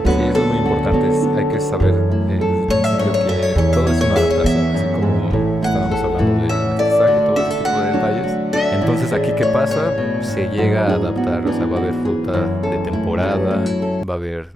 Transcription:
Already playing: A3 C#4
0.04 D2 D3 F#3 B3 D4 A4 B4
0.08 F#4
0.34 B3 D4 A4
0.63 F#4 A4
0.92 D3 F#3 B3 D4
1.22 B3 D4
1.51 D4 A4
1.80 F#2 E3 A4
2.09 A3 E4
2.39 A4
2.68 A2 F#3 A3 C#5
2.84 E5
2.98 G#2 C#4 C#5
3.14 C#5
3.27 F#2 A4 E5
3.42 C#5
3.55 E2 E3 G#4 C#5
3.73 E5
3.86 B3 E4 C#5
4.01 C#5
4.16 G#4 E5
4.30 C#5
4.44 E2 E3 B3 E5
4.74 F#2 C#4
5.01 G#2 G#4
5.31 A1 A2 E3 A4
5.61 A3 E4 F#5
5.91 A4
6.19 A2 E3 A3 E4
6.49 C#4 E5
6.78 E4 A4 D5
7.07 D3 A3 F#4
7.36 D4 F#4 E5
7.51 A4
7.65 A3 F#4 F#5
7.93 F#3 A3 D4
8.24 A3 F#4
8.53 D4 A4 E5
8.81 A2 E3 E4
9.12 C#4 G#4
9.18 D5
9.41 A3 E4 C#5
9.68 C#3 C#4 C#5
9.98 B2 A3
10.28 A2 C#4
10.57 G#2 F#3 F#4
10.88 D4 G#4
11.02 E4
11.16 B3 F#4
11.45 E3 B3 D4
11.59 E4
11.75 B3 F#4
12.04 E4 G#4
12.33 F#2 E3 E4
12.63 C#4 A4
12.92 A3 E4
13.22 F#3 A3 C#4
13.50 A3 C#4
13.66 E4
13.80 C#4 A4

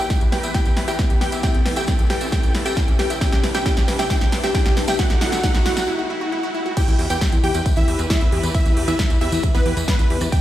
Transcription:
Already playing: E3 E4 G4 B4, riser
0.00 G4 G5
0.10 E4, kick, snare, closed hi-hat, tambourine
0.21 E2 G4, closed hi-hat, tambourine
0.32 E2 G4 B4 G5, snare, open hi-hat
0.43 E2 E5, closed hi-hat, tambourine
0.54 E4 G4 G5, kick, snare, closed hi-hat, tambourine
0.65 E2 G4, closed hi-hat, tambourine
0.77 E2 B4, snare, open hi-hat
0.88 E2 G4 E5 G5, closed hi-hat, tambourine
0.99 E4, kick, snare, closed hi-hat, tambourine
1.10 E2 G4, closed hi-hat, tambourine
1.21 E2 G4 B4 G5, snare, open hi-hat
1.32 E2 E5, closed hi-hat, tambourine
1.43 E4 G4 A4 G5, kick, snare, closed hi-hat, tambourine
1.54 E2 G4, closed hi-hat, tambourine
1.66 E2 B4, snare, open hi-hat
1.76 E2 G4 E5 G5, closed hi-hat, tambourine
1.87 E4, kick, snare, closed hi-hat, tambourine
1.99 E2 G4, closed hi-hat, tambourine
2.10 E2 G4 B4 G5, snare, open hi-hat
2.21 E2 E5, closed hi-hat, tambourine
2.32 E4 G4 G5, kick, snare, closed hi-hat, tambourine
2.43 E2 G4, closed hi-hat, tambourine
2.55 E2 B4, snare, open hi-hat
2.65 E2 G4 E5 G5, closed hi-hat, tambourine
2.76 E4, kick, snare, closed hi-hat, tambourine
2.88 E2 G4, closed hi-hat, tambourine
2.99 E2 G4 B4 G5, snare, open hi-hat
3.10 E2 E5, closed hi-hat, tambourine
3.21 C3 C4 D4 E4 G4 G5, kick, snare, closed hi-hat, tambourine
3.32 C2 G4, snare, closed hi-hat, tambourine
3.43 C2 B4, snare, open hi-hat
3.54 C2 G4 E5 G5, snare, closed hi-hat, tambourine
3.66 E4 G4 G5, kick, snare, closed hi-hat, tambourine
3.77 C2 G4, snare, closed hi-hat, tambourine
3.88 C2 B4, snare, open hi-hat
3.99 C2 G4 E5 G5, snare, closed hi-hat, tambourine
4.10 E4 G4 G5, kick, snare, closed hi-hat, tambourine
4.21 C2 G4, snare, closed hi-hat, tambourine
4.32 C2 B4, snare, open hi-hat
4.43 C2 G4 E5 G5, snare, closed hi-hat, tambourine
4.54 E4 G4 G5, kick, snare, closed hi-hat, tambourine
4.66 C2 G4, snare, closed hi-hat, tambourine
4.77 C2 B4, snare, open hi-hat
4.88 C2 G4 E5 G5, snare, closed hi-hat, tambourine
4.99 D3 E4 F#4 A4 F#5, kick, snare, closed hi-hat, tambourine
5.10 D2 F#4, snare, closed hi-hat, tambourine
5.21 D2 E4 F#4 F#5, snare, open hi-hat
5.32 D2 F#4, snare, closed hi-hat, tambourine
5.43 E4 F#4 F#5, kick, snare, closed hi-hat, tambourine
5.54 D2 F#4, snare, closed hi-hat, tambourine
5.66 D2 E4 F#4 F#5, snare, open hi-hat
5.77 D2 F#4, snare, closed hi-hat, tambourine
5.88 E4
5.99 F#4
6.10 E4
6.21 F#4
6.32 E4
6.43 F#4
6.55 E4
6.66 F#4
6.77 E3 E4 G4 B4 G5, kick, closed hi-hat, ride, tambourine, crash
6.88 E2, closed hi-hat, tambourine
6.99 E2 G4, open hi-hat
7.10 E2 G4 B4 G5, closed hi-hat, tambourine
7.21 E5, kick, snare, closed hi-hat, ride, tambourine
7.32 E2 E4, closed hi-hat, tambourine
7.43 E2 G4 G5, open hi-hat
7.54 E2 B4, closed hi-hat, tambourine
7.66 E5, kick, closed hi-hat, ride, tambourine
7.76 E2 E4 E5, closed hi-hat, tambourine
7.88 E2 G4, open hi-hat
7.99 E2 B4, closed hi-hat, tambourine
8.10 E4 E5, kick, snare, closed hi-hat, ride, tambourine
8.21 E2 E4, closed hi-hat, tambourine
8.32 E2 G4, open hi-hat
8.43 E2 B4, closed hi-hat, tambourine
8.54 E4 E5, kick, closed hi-hat, ride, tambourine
8.66 E2, closed hi-hat, tambourine
8.77 E2 G4, open hi-hat
8.88 E2 E4 B4 E5, closed hi-hat, tambourine
8.99 E5, kick, snare, closed hi-hat, ride, tambourine
9.10 E2 E4, closed hi-hat, tambourine
9.21 E2 E4 G4 E5, open hi-hat
9.32 E2 B4, closed hi-hat, tambourine
9.43 E5, kick, closed hi-hat, ride, tambourine
9.54 E2 B3 E4 B4, snare, closed hi-hat, tambourine
9.66 E2 G4, open hi-hat
9.77 E2 B4, closed hi-hat, tambourine
9.88 B3 B4 E5, kick, snare, closed hi-hat, ride
9.99 E2 E4, closed hi-hat, tambourine
10.10 E2 G4, open hi-hat
10.21 E2 B4, cross-stick, closed hi-hat, tambourine
10.32 C3 C4 D4 G4 G5, kick, closed hi-hat, ride, tambourine

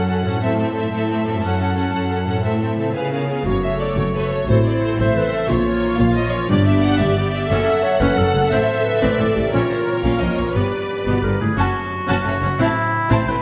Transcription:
Already playing: F#2 C#4 F#4 A4
0.06 C#4 A4 F#5
0.22 A2 C#4 A4 F#5
0.27 C4
0.31 E4
0.36 A4
0.40 A2 C4 A4 E5
0.54 A4
0.59 C4 E5
0.71 C4 A4
0.76 E5
0.90 A2 C4 A4 E5
1.06 C4 A4 E5
1.24 F#2 C4 A4 E5
1.29 C#4
1.33 F#4
1.38 A4
1.42 F#2 C#4 F#5
1.56 C#4 A4 F#5
1.73 C#4 A4 F#5
1.89 F#2 C#4 A4 F#5
2.07 C#4 A4 F#5
2.24 A2 C#4 A4 F#5
2.29 C4
2.34 E4
2.38 A4
2.42 A2 C4 A4 E5
2.58 C4 A4 E5
2.76 C#3 C4 A4 E5
2.80 B3
2.85 F4
2.89 G#4
2.94 C#3 B3 G#4 B4 F5
3.12 B3 G#4 A#4 F5
3.28 B3 G#4 F5
3.45 F#1 F#2 F#4 C#5
3.63 A3 A4 C#5 E5
3.80 B3 D5
3.97 F#1 F#2 A3 F#4 C#5
4.14 C#3 A3 A4 B4 C#5
4.30 A3 C#5
4.48 A1 A2 C4 E4 A4 C5
4.65 A3 C4 A4 C5 D5
4.81 B3 C5
4.98 A1 A2 A3 C5 E5
5.15 E3 C4 A4 B4 C5
5.32 A3 A4
5.48 A#1 A#2 F4 C#5
5.66 A#3 C#4 F4 C#5
5.83 D#4
5.99 A#1 A#2 C#4 F4 F5
6.16 F3 A#3 F4 C#5 D#5
6.32 C#4 C#5
6.49 G1 G2 B3 D4 G4 D5
6.66 B3 G4 D5 E5
6.83 C#4 F#5
6.98 G1 G2 B3 G4 E5
7.15 D3 B3 G4 D5
7.32 B3 E5
7.49 F#1 F#2 C#4 A4 F#5
7.67 C#4
7.83 D4 C#5
8.00 F#1 F#2 C#4 B4 F#5
8.17 F#1 F#2 C#3 F#3 A4
8.34 F#1 F#2 A3 C#4
8.51 A1 A2 C4 C5 E5
8.69 C4
8.85 D4 B4
9.01 A1 A2 C4 B4 D5
9.18 A1 A2 E3 A4
9.35 A1 A2 A3 C4 G4
9.52 A#1 A#2 C#4 F4 A#4 C#5
9.71 A#3 C5
9.87 C4 C#5
10.03 A#1 A#2 A#3 C#4 F4 F5
10.21 A#1 A#2 F3 D#5
10.37 A#1 A#2 A#3 C#5
10.54 G1 G2 B3 G4 B4 D5
10.71 B3
10.90 C#4
11.06 G1 B2 B3 B4
11.23 G1 G2 D3 A#4
11.40 G1 A2 G3 B3 G#4
11.57 F#1 F#2 C#4 F#4 A5, triangle
11.75 C#4
11.92 D4
12.09 F#1 F#2 C#4 F#4 A5
12.25 F#1 F#2 C#3 A3 C#4 C#5
12.42 F#1 F#2 C#4 F#5
12.59 A1 A2 C4 E4 A5
12.77 C4
12.95 D4
13.09 A1 A2 C4 E4 C5 A5
13.28 A1 A2 E3 A3 C4 B4 C5

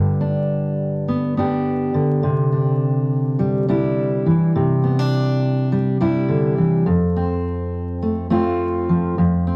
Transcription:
Already playing: G2 D3 D4 G4
0.21 D4
1.08 B3
1.37 B3 D4 G4
1.94 D3
2.23 C3
2.53 D4
3.39 G3
3.69 G3 D4 E4
4.26 E3
4.55 C3
4.84 B3
4.99 D4
5.72 G3
6.01 G3 D4 E4
6.28 D3
6.58 E3
6.86 F2
7.17 C4
8.02 A3
8.30 A3 C4 F4
8.89 F3
9.18 F2
9.47 C4

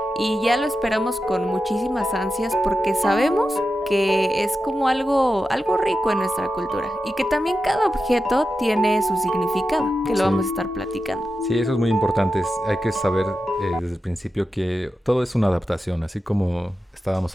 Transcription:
Already playing: A4 C#5 E5 A5 C#6
0.18 A4
0.44 C#5 E5 C#6
0.70 A4
0.96 G#4 E5 B5
1.22 A4 B4 F#5
1.48 B4 E5 G#5
1.74 B4
2.00 E5 B5
2.26 B4
2.51 F#4 C#5 A5
2.78 A4 C#5
3.03 D4 F#5 C#6
3.29 A4 D5
3.56 G#4 D5 B5
3.82 D5 E5
4.08 A4 C#5 A5
4.34 C#5
4.61 E5
4.87 C#5
5.13 E5
5.39 C#5
5.66 A4 A5
5.92 E5 B5
6.06 D6
6.18 C#5 C#6
6.44 E5
6.69 D5 C#6
6.96 C#5
7.21 G#4 B5
7.47 E5 F#5
7.73 B4 G#5
8.00 E5
8.25 D5 B5
8.51 B4
8.76 F#4 A5
9.02 F#5
9.28 A4 C#6
9.53 F#5
9.80 D4 B5
10.06 A4 F#5
10.32 E4 C#6
10.59 E5
10.85 A4
11.12 A5
11.38 E4
11.65 G#4 E5
11.91 A4 A5
12.17 E5
12.44 C#5 C#6
12.69 E5
12.95 D5 C#6
13.22 C#5
13.47 G#4 B5
13.73 E5 F#5

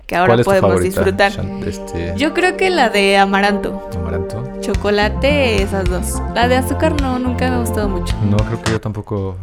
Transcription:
0.25 G3 G4 A#4 D5
4.74 F2 F3 F4 A4 C5, kick
4.88 A3
5.02 C2 C4
5.16 F3
5.30 F2 F3
5.44 A3
5.58 F2 C4, kick
5.72 F3
5.86 C2 F3, kick
6.00 A3
6.14 C2 C4
6.28 F3
6.42 F2 F3
6.56 A3
6.70 F2 C4
6.84 F3
6.98 F2 F3, kick
7.12 A3
7.26 F2 C4
7.40 F3
7.54 F2 F3
7.68 A3
7.82 F1 C4
7.97 F3
8.10 A2 F3, kick
8.25 A3
8.39 A2 C4, kick
8.53 F3
8.67 F2 F3, clap

